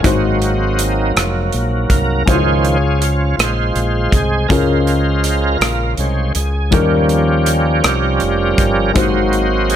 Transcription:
0.02 G#1 G#2 F#3 G#3 A#3 C4 D#4 F#4 C5, kick, closed hi-hat
0.42 closed hi-hat
0.79 closed hi-hat
1.16 F1, cross-stick, closed hi-hat
1.52 A#1, closed hi-hat
1.90 C2 A#4, kick, closed hi-hat
2.26 C#2 C#3 D#3 F3 G#3 C#4 E4 F4 G#4 C5, kick, closed hi-hat
2.34 F4
2.65 closed hi-hat
3.01 F4, closed hi-hat
3.37 A#1 G#3 F4 C5, cross-stick, closed hi-hat
3.75 A#1, closed hi-hat
4.11 C2 G#4, kick, closed hi-hat
4.48 C#2 C#3 G#3 C#4 F4 A#4 C5, kick, closed hi-hat
4.87 closed hi-hat
5.24 closed hi-hat
5.60 A#1, cross-stick, closed hi-hat
5.97 C2 G#3 C#4 C5, closed hi-hat
6.35 C#2 G#4, closed hi-hat
6.71 D#2 D#3 F3 G3 A#3 C#4 D#4 G4 A#4, kick, closed hi-hat
7.09 closed hi-hat
7.46 closed hi-hat
7.84 C2 C#4 G4 A#4, cross-stick, closed hi-hat
8.20 F1, closed hi-hat
8.58 G1, kick, closed hi-hat
8.93 G#1 G#2 F#3 G#3 A#3 D#4 F#4 C5, kick, closed hi-hat
8.98 C4 C5
9.33 closed hi-hat
9.70 G#4, closed hi-hat

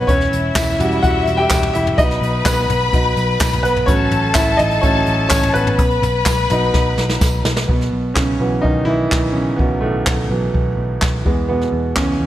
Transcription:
Already playing: B3 B4 C#5 D#5
0.07 E1 C#4 E4 C#5 E5, kick, closed hi-hat
0.21 snare
0.32 E1, closed hi-hat
0.55 E1 E4 E5, kick, snare, clap, closed hi-hat, tambourine
0.79 E1 G3 C#4 F#4, closed hi-hat, floor tom
0.92 closed hi-hat
1.03 E1 F#4 F#5, kick, closed hi-hat
1.26 E1, closed hi-hat
1.37 G4 G5
1.50 E1, kick, snare, clap, closed hi-hat, tambourine
1.63 floor tom
1.73 E1 E4 E5, closed hi-hat
1.87 floor tom
1.98 B1 F#3 B3 D#4 B4 D#5 B5, kick, closed hi-hat
2.11 snare, closed hi-hat
2.21 B1, closed hi-hat
2.45 B1 B3 B4, kick, snare, clap, closed hi-hat, tambourine
2.69 B1, closed hi-hat, floor tom
2.93 B1 F#3 B3 D#4, kick, closed hi-hat
3.17 B1, closed hi-hat
3.40 B1, kick, snare, clap, closed hi-hat, tambourine
3.53 floor tom
3.63 B1 B3 B4, closed hi-hat
3.76 floor tom
3.86 A1 F#3 A3 C#4 A4 C#5 A5, kick, closed hi-hat
4.11 A1, closed hi-hat, floor tom
4.34 A1 E4 E5, kick, snare, clap, closed hi-hat, tambourine
4.57 A1 D#4 D#5, closed hi-hat, floor tom
4.71 closed hi-hat
4.81 A1 F#3 A3 C#4 C#5, kick, closed hi-hat
5.06 A1, closed hi-hat
5.29 A1 C#4 C#5, kick, snare, clap, closed hi-hat, tambourine
5.43 floor tom
5.54 A1 B3 B4, closed hi-hat
5.67 floor tom
5.78 B1 B4 B5, kick, closed hi-hat
5.91 closed hi-hat
6.02 B1, closed hi-hat, floor tom
6.25 B1, kick, snare, clap, closed hi-hat, tambourine
6.50 B1 F#3 B3 D#4, closed hi-hat, floor tom
6.74 B1, kick, snare
6.97 B1, snare
7.09 snare
7.21 B1, kick, snare, tambourine
7.45 B1, snare
7.57 snare
7.67 B1 B2 B3, kick
7.81 snare
7.92 B1
8.14 B1 C#3 C#4, kick, snare, clap
8.39 B1 E3 F#3 B3
8.61 B1 D#3 D#4, kick
8.85 B1 E3 E4
9.11 B1, kick, snare, clap
9.32 B1 C#3 C#4
9.56 B1 B2 E3 F#3 B3, kick
9.81 B1 A2 A3
10.06 B1, kick, snare, clap
10.30 B1 E3 F#3 B3
10.54 B1, kick
10.77 B1
11.02 B1, kick, snare, clap
11.25 E2 E3 G#3 B3, kick
11.49 B2 B3
11.61 snare
11.73 E2
11.96 E2 C#3 C#4, kick, snare, clap
12.20 E2

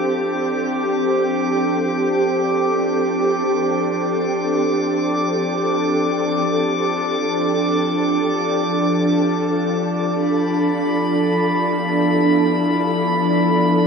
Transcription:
Already playing: F3 C4 D4 G4 A4 D6
10.10 B5
10.55 B3
10.87 E4

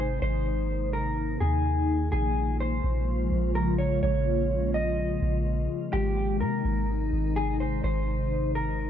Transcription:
Already playing: G#1 C3 D#3 G#3 D#4
0.00 C5
0.22 G#1 A#3 C5
0.93 A#4
1.40 D#2 G#4
2.12 A#1 C#3 F3 G#3 F4 G#4
2.60 C5
2.84 A#1
3.32 A#1
3.55 A#4
3.78 C#5
4.03 A#1 C#5
4.74 D#5
5.22 A#1
5.93 G#1 C3 D#3 D#4 G4
6.41 C3 A#4
6.65 G#1
7.12 G#1
7.36 G#4
7.60 C5
7.84 G#1 C5
8.55 A#4

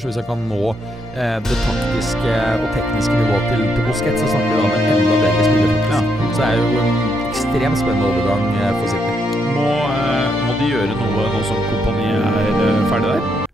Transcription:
Already playing: A#2 F3 A#3 D4 F4 A#4 D5 F5
0.14 A#1 A#2 F5
0.48 A#4
0.80 F4 A#4 D5 F5
1.13 D4
1.43 A#1 A#2 F3 A#3 F4 A#4 F5, concert bass drum, crash
1.75 C4 D4 C5
2.05 D4 A#4 D5
2.34 D#4 D5 D#5
2.64 A#1 A#2 D4 D5 F5
2.94 A#4
3.23 F4
3.54 D4
3.84 A1 A2 D#4 C5 D#5
4.14 C4
4.44 C5
5.02 A1 A2 F5
5.32 C5
5.61 F4
5.90 C4
6.18 A#1 A#2 F3 D4 F4 A#4 D5 F5
6.47 D4
6.77 A#4
7.07 D5
7.35 A#1 A#2 C4 G4 C5 F5
7.66 A#4
7.96 F4
8.25 D4
8.53 A#1 A#2 F3 A#3 G4 A#4
8.84 D4
9.11 F4 A#4
9.42 D5
9.69 A#1 A#2 D4 G4 D5 F5
9.99 A#4
10.27 F4 A4
10.58 D4
10.85 G1 G2 D3 G3 G4 A#4 D5 G5
11.14 D4
11.44 A#4
11.74 D5
12.03 G1 G2 A#3 G4 A#4 G5
12.32 A#4
12.60 G4
12.89 D4
13.17 F#1 F#2 C4 A4 C5 A5

